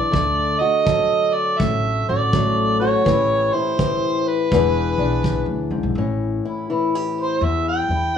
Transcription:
Already playing: E2 E3 D5
0.12 D2 D3 A3, kick
0.59 F#4 D#5
0.85 F#3 A4, kick
1.33 D5
1.59 A1 A2 E5, kick
2.09 A1 F#4 D5
2.33 F#3 A3, kick
2.80 F#4 C#5
3.05 A1 A2 E3 C#4 E4 G4, kick
3.53 E4 C5
3.79 E3 G4, kick
4.27 B4
4.51 E1 E2 E3 B3 D4 G#4, kick
4.98 B1 D4
5.23 F#2, kick
5.46 D2
5.71 C#2 G#2
5.83 B1
5.95 A1 A2 C#4
6.45 E4
6.70 E3 E4
6.95 G4
7.21 C5
7.41 E2 E5
7.68 G5
7.89 E2 E4

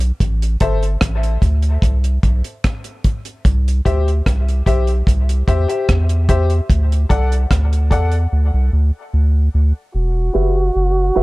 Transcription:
Already playing: B1
0.00 closed hi-hat
0.20 A1, kick, closed hi-hat
0.42 closed hi-hat
0.60 G1 A4 C5 E5, kick, closed hi-hat
0.83 closed hi-hat
1.01 A1, kick, cross-stick, closed hi-hat
1.23 closed hi-hat
1.42 D2, kick, closed hi-hat
1.62 closed hi-hat
1.82 C2, kick, closed hi-hat
2.04 closed hi-hat
2.23 B1, kick, closed hi-hat
2.44 closed hi-hat
2.64 kick, cross-stick, closed hi-hat
2.84 closed hi-hat
3.04 kick, closed hi-hat
3.25 closed hi-hat
3.45 C2, kick, closed hi-hat
3.68 closed hi-hat
3.85 D2 G4 C5 E5, kick, closed hi-hat
4.08 closed hi-hat
4.26 C2, kick, cross-stick, closed hi-hat
4.49 closed hi-hat
4.66 B1 G4 C5 E5, kick, closed hi-hat
4.87 closed hi-hat
5.07 C2, kick, closed hi-hat
5.29 closed hi-hat
5.47 E2 G4 C5 E5, kick, closed hi-hat
5.68 G4 C5 E5, closed hi-hat
5.89 E2, kick, cross-stick, closed hi-hat
6.09 closed hi-hat
6.29 G4 C5 E5, kick, closed hi-hat
6.50 closed hi-hat
6.70 D2, kick, closed hi-hat
6.92 closed hi-hat
7.09 C2 A4 D5 F#5, kick, closed hi-hat
7.32 closed hi-hat
7.51 D2, kick, cross-stick, closed hi-hat
7.73 closed hi-hat
7.90 E2 A4 D5 F#5, kick, closed hi-hat
8.12 closed hi-hat
8.32 D2
8.54 C2
8.73 D2
9.13 D2
9.54 D2
9.95 E1 F#4
10.33 F#1 G4 B4 E5
10.76 F#1
11.15 E1 G4 B4 E5

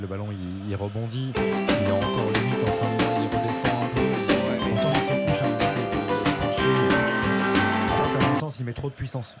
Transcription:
1.35 C3 G3 C4 E4 G4 A4, kick, snare
1.51 C3 G3 C4 E4 G4, snare
1.68 C3 G3 A3 C4 E4 G4 D5, kick, snare, hi-hat pedal
1.85 C3 A3 C4 E4 G4, snare
2.01 C3 G3 C4 E4 G4 C5, kick, snare
2.17 C3 G3 C4 E4 G4 A4, snare
2.27 snare
2.33 C3 G3 C4 E4 G4, kick, snare, hi-hat pedal
2.50 C3 G3 C4 E4 G4 A4, snare
2.66 F2 C3 F3 C4 F4 A4, kick, snare
2.83 F2 C3 C4 F4 A4, snare
2.99 F2 D3 F3 C4 F4 A4, kick, snare, hi-hat pedal
3.16 F2 D3 C4 F4 A4, snare
3.32 F2 C3 F3 C4 F4 A4, kick, snare
3.48 F2 C3 C4 F4 A4, snare
3.57 snare
3.64 F2 C3 F3 C4 F4 A4, kick, snare, hi-hat pedal
3.81 F2 C3 C4 F4 A4, snare
3.96 C3 G3 C4 E4 G4 A4, kick, snare
4.12 C3 G3 C4 E4 G4, snare
4.28 C3 G3 A3 C4 E4 G4 D5, kick, snare, hi-hat pedal
4.45 C3 A3 C4 E4 G4, snare
4.59 C3 G3 C4 C5, kick, snare
4.64 E4 G4
4.76 C3 G3 E4 G4 E5, snare
4.81 C4
4.87 snare
4.92 C3 G3 C4 G5, kick, snare, hi-hat pedal
4.96 E4 G4
5.08 C3 G3 E4 G4 D5, snare
5.13 C4
5.27 G2 D3 F3 B3 F4 G4, kick, snare
5.44 G2 D3 F3 B3 F4 G4, snare
5.59 G2 D3 E3 F3 B3 F4 G4, kick, snare, hi-hat pedal
5.75 G2 E3 F3 B3 F4 G4, snare
5.91 G2 D3 F3 B3 F4 G4, kick, snare
6.08 G2 D3 F3 B3 F4 G4 B4, snare
6.18 snare
6.25 G2 D3 F3 B3 F4 G4, kick, snare, hi-hat pedal
6.40 G2 D3 F3 B3 F4 G4 D5, snare
6.57 C3 G3 C4 E4 G4 C5, kick, snare, crash
6.74 C3 G3 C4 E4 G4, snare
6.89 B2 C3 G3 A3 C4 E4 G4 D5, kick, snare, hi-hat pedal
7.06 C3 A3 C4 E4 G4 C5, snare
7.14 snare
7.22 A2 C3 G3 C4 E4 G4 A4, kick, snare
7.38 C3 G3 C4 E4 G4, snare
7.55 G2 C3 G3 A3 C4 E4 G4, kick, snare, hi-hat pedal
7.70 C3 A3 C4 E4 G4, snare
7.80 snare
7.88 F2 C3 F3 C4 F4 A4, kick, snare
8.04 F2 C3 C4 F4 A4, snare
8.13 snare
8.20 F2 A2 D3 F3 C4 F4 A4, kick, snare, hi-hat pedal
8.37 F2 A4, snare

